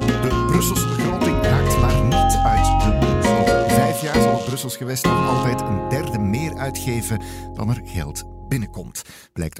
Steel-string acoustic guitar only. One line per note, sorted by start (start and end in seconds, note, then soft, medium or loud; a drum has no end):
0.00 0.53 F3 medium
0.00 0.54 G#3 medium
0.00 0.53 C#4 medium
0.00 0.54 F4 medium
0.54 muted steel-string acoustic guitar stroke medium
0.99 1.20 F3 soft
0.99 1.21 G#3 soft
0.99 1.21 C#4 medium
0.99 1.20 F4 medium
1.21 1.44 G#3 medium
1.21 1.43 C#4 medium
1.21 1.43 F4 medium
1.44 2.33 C3 medium
1.44 2.33 D#3 medium
1.44 2.34 G#3 medium
1.44 2.33 C4 medium
1.44 2.34 F4 medium
2.34 muted steel-string acoustic guitar stroke medium
2.79 3.01 D#3 soft
2.79 3.01 G#3 soft
2.79 3.01 C4 medium
2.79 3.01 F4 medium
3.02 3.24 D#3 medium
3.02 3.23 G#3 medium
3.02 3.24 C4 medium
3.02 3.23 F4 medium
3.24 3.39 G#3 loud
3.24 3.38 A#3 medium
3.24 3.39 C#4 medium
3.47 3.61 G#3 medium
3.47 3.61 A#3 loud
3.47 3.61 C#4 loud
3.69 3.84 G#3 medium
3.69 3.84 A#3 medium
3.69 3.84 C#4 medium
4.14 4.29 G#3 loud
4.14 4.29 A#3 loud
4.14 4.29 C#4 medium
5.04 8.87 F2 medium
5.04 8.87 C3 medium
5.04 8.88 D#3 medium
5.04 8.88 G#3 medium
5.04 8.88 C4 medium
5.04 8.89 F4 medium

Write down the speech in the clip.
De Brusselse begroting raakt maar niet uit de put. Over vijf jaar zal het Brussels gewest nog altijd een derde meer uitgeven dan er geld binnenkomt. Blijkt